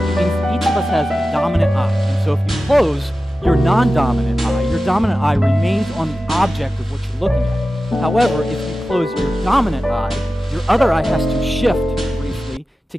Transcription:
Already playing: upright bass E2, grand piano G3 B3 D4 F#4 G4 B4
0.17 grand piano D5
0.43 grand piano F#5
0.61 brush sweep, snare, hi-hat pedal
0.66 grand piano G5
0.89 grand piano F#5
1.10 grand piano E5
1.37 grand piano D5
1.55 upright bass G2, brush sweep
1.62 grand piano C#5
2.49 upright bass C#2, brush sweep, snare, hi-hat pedal
3.42 upright bass C2, grand piano A#3 E4 G4, brush sweep
3.47 grand piano F#4
4.38 brush sweep, snare, hi-hat pedal
4.48 grand piano C5
4.70 upright bass F#2
5.03 upright bass G2
5.34 upright bass G1, brush sweep
5.42 grand piano E5
6.29 brush sweep, snare, hi-hat pedal
7.26 upright bass B1, grand piano C#5, brush sweep
7.30 grand piano B4 D5
7.91 grand piano A3 B3 D4 F#5
8.20 brush sweep, snare, hi-hat pedal
8.26 grand piano A4 C#5
8.88 grand piano G4 B4, muted upright bass stroke
9.13 grand piano D4 A4, brush sweep, snare
9.18 upright bass F#1
9.83 grand piano B4 D5
10.10 brush sweep, snare, hi-hat pedal
10.78 grand piano C#5 E5
11.03 upright bass F1, grand piano A3 C4 D#4 D#5, brush sweep, snare
11.09 grand piano C5
11.71 grand piano A4 C5
11.97 brush sweep, snare, hi-hat pedal
12.30 upright bass A1

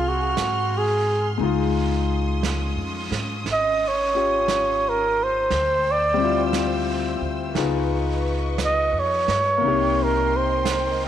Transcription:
Already playing: upright bass C2, grand piano F#3 A#3 C4 D#4 F5, string section G#4 G#5 C6 F6
0.08 flugelhorn F#4
0.37 upright bass G#2, brush sweep, snare, hi-hat pedal
0.78 flugelhorn G#4
1.38 upright bass C#2, grand piano G#3 D#4, string section C#4 D#6, brush sweep
1.43 grand piano F4
2.43 brush sweep, snare, hi-hat pedal
2.76 upright bass F2
3.11 upright bass G#2, snare
3.45 upright bass G#1, brush sweep, snare
3.52 flugelhorn D#5
3.88 flugelhorn C#5
4.14 grand piano C#4 F4 G4
4.48 brush sweep, snare, hi-hat pedal
4.89 flugelhorn A#4
5.24 flugelhorn C5
5.49 upright bass D2, string section C5 G5 E6, brush sweep, snare
5.91 flugelhorn D5
6.14 grand piano G3 C4
6.20 grand piano E4 F4
6.53 brush sweep, snare, hi-hat pedal
7.21 upright bass D2
7.52 upright bass C#2, string section B4 D#5 C#6, brush sweep, snare
7.56 grand piano B3 D#4 F4 G#4
8.58 brush sweep, snare, hi-hat pedal
8.65 flugelhorn D#5
8.92 upright bass F2
8.99 flugelhorn C#5
9.28 upright bass G2, snare
9.57 grand piano C3 A#3, string section A#4 D#5 G5 C6
9.62 upright bass C2, grand piano D#4, brush sweep
9.68 grand piano G4
10.03 flugelhorn A#4
10.37 flugelhorn C5
10.65 brush sweep, snare, hi-hat pedal

